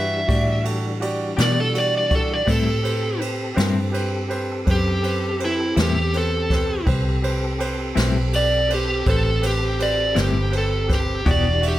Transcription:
Already playing: fingered electric bass G2, tonewheel organ E3 G3 D4, grand piano F#4 G4 B4, electric slide guitar E5
0.27 fingered electric bass A2, grand piano F#4 G4 D5, kick, ride
0.64 grand piano F#4 G4 A4, ride
1.00 grand piano F#4 G4 D5, ride
1.37 fingered electric bass B2, clean electric guitar E3 B3 D4 G4, grand piano F#4 G4 D5, snare, ride
1.42 electric slide guitar D5
1.60 electric slide guitar A4
1.73 grand piano F#4 G4 D5, ride
1.78 electric slide guitar D5
1.97 electric slide guitar D5
2.09 grand piano F#4 G4 D5, kick, ride
2.15 electric slide guitar A4
2.33 electric slide guitar D5
2.45 clean electric guitar A2 G3 C4 E4, fingered electric bass A2, tonewheel organ C4 G4 A4, grand piano G4 B4 C5, kick, ride
2.51 electric slide guitar A4
2.82 grand piano G4 B4 C5, ride
3.19 grand piano G4 B4 C5, ride
3.54 fingered electric bass G2, clean electric guitar A2 G3 C4 E4, grand piano G4 B4 C5, ride
3.59 snare
3.92 grand piano G4 B4 C5, ride
4.28 grand piano G4 B4 C5, ride
4.65 fingered electric bass F#2, grand piano G4 B4 C5, kick, ride
4.71 electric slide guitar G4
5.02 grand piano G4 B4 C5, ride
5.39 grand piano G4 B4 C5, ride
5.45 electric slide guitar E4
5.75 fingered electric bass E2, clean electric guitar A2 G3 C4 E4, grand piano G4 B4 C5, snare, ride
5.82 electric slide guitar G4
6.14 grand piano G4 B4 C5, electric slide guitar A4, ride
6.50 grand piano G4 B4 C5, kick, snare, ride
6.86 fingered electric bass C2, tonewheel organ C4 G4 A4, grand piano G4 B4 C5, kick, ride
7.22 grand piano G4 B4 C5, ride
7.59 grand piano G4 B4 C5, ride
7.95 fingered electric bass B1, clean electric guitar A2 G3 C4 E4, grand piano G4 B4 C5, snare, ride
8.32 grand piano G4 B4 D5, electric slide guitar D5, ride
8.69 grand piano G4 B4 C5, ride
8.74 electric slide guitar G4
9.06 fingered electric bass A1, grand piano G4 B4 C5, electric slide guitar A4, kick, ride
9.41 grand piano G4 B4 C5, ride
9.46 electric slide guitar G4
9.79 grand piano G4 B4 C5, electric slide guitar D5, ride
10.14 fingered electric bass G1, clean electric guitar A2 G3 C4 E4, grand piano G4 B4 C5, snare, ride
10.20 electric slide guitar G4
10.51 grand piano G4 B4 C5, ride
10.58 electric slide guitar A4
10.88 grand piano G4 B4 C5, kick, snare, ride
10.94 electric slide guitar G4
11.24 fingered electric bass E1, tonewheel organ E3 D4 G4, clean electric guitar E3 B3 D4 G4, grand piano F#4 G4 D5, kick, ride
11.31 electric slide guitar D5
11.61 grand piano F#4 G4 E5, ride
11.68 electric slide guitar G4

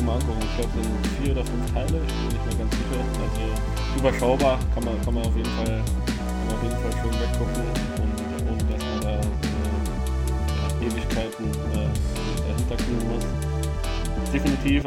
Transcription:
Already playing: wobble bass D2, supersaw synth D4 E4 G4, ambient pad G5, impact
0.21 closed hi-hat
0.32 wobble bass E1
0.41 distorted electric guitar E3 B3 E4, closed hi-hat
0.62 closed hi-hat
0.74 wobble bass B1
0.83 open hi-hat
1.04 snare, closed hi-hat
1.16 wobble bass G1
1.25 kick, closed hi-hat
1.46 closed hi-hat
1.67 kick, closed hi-hat
1.79 wobble bass G1
1.88 wobble bass A1, supersaw synth A3 C5, kick, closed hi-hat
2.09 distorted electric guitar A3 E4 A4, closed hi-hat
2.30 wobble bass G1, closed hi-hat
2.51 wobble bass A1, kick, open hi-hat
2.63 wobble bass A1
2.72 snare, closed hi-hat
2.84 wobble bass A1
2.93 closed hi-hat
3.14 closed hi-hat
3.26 wobble bass G1
3.35 closed hi-hat
3.56 closed hi-hat
3.68 wobble bass A1
3.77 distorted electric guitar A3 E4 A4, closed hi-hat
3.98 closed hi-hat
4.09 wobble bass A1
4.19 open hi-hat
4.40 wobble bass A1, snare, closed hi-hat
4.61 kick, closed hi-hat
4.82 wobble bass C2, closed hi-hat
5.03 wobble bass A1, kick, closed hi-hat
5.24 wobble bass B1, supersaw synth B3 B4 D#5 F#5, ambient pad F#4, kick, closed hi-hat
5.35 ambient pad B4
5.40 ambient pad F#5
5.45 distorted electric guitar B3 F#4 B4, closed hi-hat
5.53 ambient pad D#5
5.66 wobble bass A1, closed hi-hat
5.87 wobble bass B1, kick, open hi-hat
5.98 wobble bass B1
6.08 snare, closed hi-hat
6.19 wobble bass B1
6.29 closed hi-hat
6.50 closed hi-hat
6.61 wobble bass A1
6.71 closed hi-hat
6.92 closed hi-hat
7.03 wobble bass B1
7.12 distorted electric guitar B3 F#4 B4, closed hi-hat
7.34 closed hi-hat
7.45 wobble bass F#1
7.55 open hi-hat
7.76 snare, closed hi-hat
7.87 wobble bass D#2
7.97 kick, closed hi-hat
8.18 closed hi-hat
8.39 kick, closed hi-hat
8.50 wobble bass D#2
8.60 wobble bass D2, ambient pad E4, supersaw synth F#4 A4 D5, kick, closed hi-hat
8.66 ambient pad A4
8.80 distorted electric guitar D4 A4 D5, closed hi-hat
9.01 wobble bass C2, ambient pad D5, closed hi-hat
9.23 wobble bass D2, kick, open hi-hat
9.34 wobble bass D2
9.44 snare, closed hi-hat
9.55 wobble bass D2
9.65 closed hi-hat
9.86 closed hi-hat
9.97 wobble bass C2
10.07 closed hi-hat
10.28 closed hi-hat
10.39 wobble bass D2
10.48 distorted electric guitar D4 A4 D5, closed hi-hat
10.70 closed hi-hat
10.81 wobble bass D2
10.90 open hi-hat
11.02 wobble bass F#1
11.11 snare, closed hi-hat
11.32 closed hi-hat
11.44 wobble bass D2
11.53 closed hi-hat
11.65 wobble bass D2, high tom
11.74 closed hi-hat, mid tom
11.86 mid tom
11.95 wobble bass E1, supersaw synth E4 G4, kick, closed hi-hat, crash
12.16 distorted electric guitar E3 B3 E4, closed hi-hat
12.29 ambient pad G5
12.37 wobble bass D2, closed hi-hat
12.58 wobble bass E2, kick, open hi-hat
12.70 wobble bass E1
12.79 snare, closed hi-hat
12.91 wobble bass E1
13.00 closed hi-hat
13.21 closed hi-hat
13.33 wobble bass D2
13.42 closed hi-hat
13.63 closed hi-hat
13.75 wobble bass E1
13.84 distorted electric guitar E3 B3 E4, closed hi-hat
14.05 closed hi-hat
14.16 wobble bass B1
14.26 open hi-hat
14.47 snare, closed hi-hat
14.58 wobble bass G1
14.68 kick, closed hi-hat

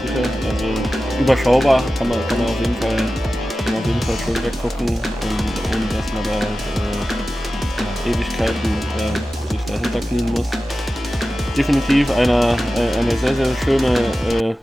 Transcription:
Already playing: wobble bass A1, distorted electric guitar A3 E4 A4, analog synth pad A3 E4 B4 C5, ambient pad C4 D4 G4
0.07 snare, closed hi-hat
0.16 closed hi-hat
0.25 snare, closed hi-hat
0.33 snare, closed hi-hat
0.42 kick, closed hi-hat, open hi-hat
0.50 kick, closed hi-hat
0.59 wobble bass E1, closed hi-hat
0.76 snare, closed hi-hat
0.85 kick, snare
0.93 wobble bass B1, snare, closed hi-hat
1.02 snare, closed hi-hat
1.09 distorted electric guitar A3 E4 A4, ambient pad D5, closed hi-hat, open hi-hat
1.27 wobble bass A1, kick, closed hi-hat
1.36 snare
1.45 closed hi-hat
1.53 snare, closed hi-hat
1.62 snare, closed hi-hat
1.70 snare, closed hi-hat
1.79 wobble bass A1, closed hi-hat, open hi-hat
1.87 kick, closed hi-hat
1.96 closed hi-hat
2.05 snare, closed hi-hat
2.13 wobble bass E2, closed hi-hat
2.22 closed hi-hat
2.30 wobble bass A1, snare, closed hi-hat
2.39 closed hi-hat
2.47 wobble bass A1, distorted electric guitar A3 E4 A4, closed hi-hat, open hi-hat
2.65 kick, closed hi-hat
2.73 snare
2.82 snare, closed hi-hat
2.90 snare, closed hi-hat
2.99 snare, closed hi-hat
3.07 snare, closed hi-hat
3.16 kick, closed hi-hat, open hi-hat
3.25 kick, closed hi-hat
3.33 wobble bass G1, closed hi-hat
3.50 snare, closed hi-hat
3.59 kick, snare, closed hi-hat
3.67 snare, closed hi-hat
3.76 snare, closed hi-hat, high tom
3.84 wobble bass C2, distorted electric guitar E3 B3 E4, kick, closed hi-hat, open hi-hat, mid tom
3.93 mid tom
4.02 wobble bass E1, kick, closed hi-hat, crash
4.10 snare
4.19 closed hi-hat, ride
4.27 kick, snare, closed hi-hat
4.36 snare, closed hi-hat
4.45 snare
4.53 wobble bass E1, closed hi-hat, open hi-hat, ride
4.70 closed hi-hat
4.79 snare, closed hi-hat
4.88 wobble bass E1, kick, closed hi-hat, ride
4.96 closed hi-hat
5.05 snare, closed hi-hat
5.21 distorted electric guitar E3 B3 E4, snare, closed hi-hat, open hi-hat, ride
5.30 snare, closed hi-hat
5.39 kick, snare, closed hi-hat
5.48 snare, closed hi-hat
5.56 snare, closed hi-hat, ride
5.65 kick, snare, closed hi-hat
5.73 wobble bass E1, snare, closed hi-hat
5.82 snare
5.90 kick, closed hi-hat, open hi-hat, ride
5.99 kick
6.07 closed hi-hat
6.16 closed hi-hat
6.25 snare, closed hi-hat, ride
6.33 snare, closed hi-hat
6.42 snare, closed hi-hat
6.59 wobble bass E1, distorted electric guitar E3 B3 E4, closed hi-hat, open hi-hat, ride
6.68 closed hi-hat
6.76 wobble bass E1, kick, closed hi-hat
6.85 snare
6.93 closed hi-hat, ride
7.02 kick, snare, closed hi-hat
7.10 snare, closed hi-hat
7.19 snare
7.27 wobble bass E1, closed hi-hat, open hi-hat, ride
7.36 snare
7.45 snare, closed hi-hat
7.53 snare, closed hi-hat
7.62 wobble bass E1, kick, closed hi-hat, ride
7.70 closed hi-hat
7.79 snare, closed hi-hat
7.96 distorted electric guitar E3 B3 E4, closed hi-hat, open hi-hat, ride
8.13 kick, closed hi-hat
8.30 closed hi-hat, ride
8.39 kick, closed hi-hat
8.47 wobble bass D2, snare, closed hi-hat
8.56 snare
8.65 kick, closed hi-hat, open hi-hat, ride
8.73 kick
8.82 wobble bass D2, closed hi-hat
8.90 closed hi-hat
8.99 distorted electric guitar E3 B3 E4, closed hi-hat, ride
9.08 closed hi-hat
9.16 snare, closed hi-hat
9.33 wobble bass D2, closed hi-hat, open hi-hat, ride
9.42 snare
9.50 wobble bass A1, kick, closed hi-hat
9.59 snare
9.67 closed hi-hat, ride
9.76 kick, snare, closed hi-hat
9.85 snare, closed hi-hat
9.93 snare
10.02 wobble bass A1, closed hi-hat, open hi-hat, ride
10.19 closed hi-hat
10.27 snare, closed hi-hat
10.36 wobble bass A1, kick, closed hi-hat, ride
10.45 closed hi-hat
10.53 snare, closed hi-hat
10.70 distorted electric guitar A3 E4 A4, snare, closed hi-hat, open hi-hat, ride
10.79 snare, closed hi-hat
10.87 kick, snare, closed hi-hat
10.96 snare, closed hi-hat
11.05 snare, closed hi-hat, ride
11.13 kick, snare, closed hi-hat
11.22 wobble bass A1, snare, closed hi-hat
11.30 snare
11.39 kick, closed hi-hat, open hi-hat, ride
11.48 kick
11.56 closed hi-hat
11.65 closed hi-hat
11.73 snare, closed hi-hat, ride
11.82 snare, closed hi-hat
11.90 snare, closed hi-hat
12.07 wobble bass A1, distorted electric guitar A3 E4 A4, closed hi-hat, open hi-hat, ride
12.16 closed hi-hat
12.25 wobble bass A1, kick, closed hi-hat
12.33 snare
12.42 closed hi-hat, ride
12.50 kick, snare, closed hi-hat
12.59 snare, closed hi-hat
12.67 snare
12.76 wobble bass A1, closed hi-hat, open hi-hat, ride
12.93 closed hi-hat
13.02 snare, closed hi-hat
13.10 wobble bass A1, kick, closed hi-hat, ride
13.19 snare, closed hi-hat
13.28 snare, closed hi-hat
13.36 closed hi-hat
13.45 distorted electric guitar A3 E4 A4, snare, open hi-hat, ride
13.53 closed hi-hat
13.62 kick, closed hi-hat
13.70 snare
13.79 snare, closed hi-hat, ride
13.88 kick, closed hi-hat
13.96 wobble bass C2, snare, closed hi-hat
14.05 snare
14.13 kick, closed hi-hat, open hi-hat, ride
14.22 kick
14.30 wobble bass A1, closed hi-hat

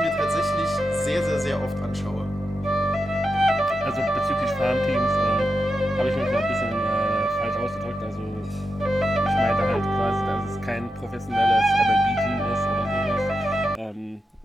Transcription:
Already playing: double bass G1, horsehead fiddle E5
0.11 double bass G1
0.18 horsehead fiddle D5
0.78 horsehead fiddle C5
2.64 horsehead fiddle D5
2.94 horsehead fiddle E5
3.09 horsehead fiddle E5
3.24 horsehead fiddle G5
3.36 horsehead fiddle G5
3.49 horsehead fiddle E5
3.58 horsehead fiddle D5
3.70 double bass G1, horsehead fiddle E5
3.81 horsehead fiddle D5
3.94 horsehead fiddle E5
4.07 horsehead fiddle D5
4.43 horsehead fiddle C5
4.94 horsehead fiddle D5
5.38 horsehead fiddle C5
6.26 horsehead fiddle E5
6.71 horsehead fiddle D5
7.32 double bass G1
8.80 horsehead fiddle D5
8.85 horsehead fiddle C5
9.02 horsehead fiddle E5
9.16 horsehead fiddle D5
9.26 horsehead fiddle G5
9.35 horsehead fiddle E5 G5
9.49 horsehead fiddle D5
9.58 horsehead fiddle C5 D5
9.77 horsehead fiddle G4
10.94 double bass G1
11.32 horsehead fiddle G5
12.17 horsehead fiddle E5
12.30 horsehead fiddle E5
12.39 horsehead fiddle D5
12.87 horsehead fiddle E5
13.03 horsehead fiddle D5
13.17 horsehead fiddle C5
13.29 horsehead fiddle E5
13.41 horsehead fiddle D5
13.52 horsehead fiddle E5
13.64 horsehead fiddle D5

